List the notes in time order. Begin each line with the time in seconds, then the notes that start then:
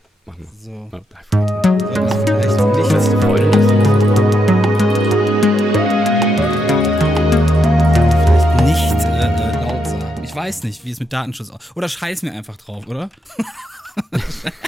1.32 G#2 G#3 D#5, closed hi-hat
1.48 closed hi-hat
1.64 F#3, closed hi-hat
1.74 C#4
1.80 closed hi-hat
1.95 G#3 C#5, closed hi-hat
2.11 closed hi-hat, percussion blips
2.27 D#4 F#4, closed hi-hat
2.43 closed hi-hat
2.59 G#2 B4, closed hi-hat
2.64 B3
2.74 closed hi-hat
2.86 C#5
2.90 D#3, closed hi-hat
2.95 B4
3.04 A#4, closed hi-hat
3.13 B4
3.22 G#2 A#4, closed hi-hat
3.37 closed hi-hat
3.53 G#3, closed hi-hat, percussion blips
3.69 closed hi-hat
3.85 C#3 G#4, closed hi-hat
4.01 closed hi-hat
4.16 B2, closed hi-hat
4.32 closed hi-hat
4.48 F#3, closed hi-hat
4.64 closed hi-hat, percussion blips
4.80 G#3, closed hi-hat
4.95 closed hi-hat
5.11 G#2, closed hi-hat
5.27 closed hi-hat
5.43 G#3, closed hi-hat
5.59 closed hi-hat
5.74 G#2 F5, closed hi-hat
5.90 closed hi-hat
6.06 G#3, closed hi-hat
6.22 closed hi-hat, percussion blips
6.38 D#2 D#5, closed hi-hat
6.53 closed hi-hat
6.69 C#3, closed hi-hat
6.85 closed hi-hat
7.01 D#3 A#4, closed hi-hat
7.17 closed hi-hat, percussion blips
7.32 A#3, closed hi-hat
7.48 closed hi-hat
7.64 D#2 F5, closed hi-hat
7.80 closed hi-hat
7.95 A#2, closed hi-hat
8.11 closed hi-hat
8.27 D#2, closed hi-hat
8.43 closed hi-hat
8.58 D#3, closed hi-hat, percussion blips
8.74 closed hi-hat
8.90 G#2, closed hi-hat
9.06 closed hi-hat
9.22 F#2, closed hi-hat
9.38 closed hi-hat
9.53 C#3, closed hi-hat
9.69 closed hi-hat, percussion blips
9.85 D#3, closed hi-hat
10.01 closed hi-hat
10.17 D#2, closed hi-hat
10.32 closed hi-hat, percussion blips
10.48 F#2, closed hi-hat
10.64 closed hi-hat
10.80 A#3, closed hi-hat
10.96 closed hi-hat
11.11 A#2, closed hi-hat
11.27 closed hi-hat, percussion blips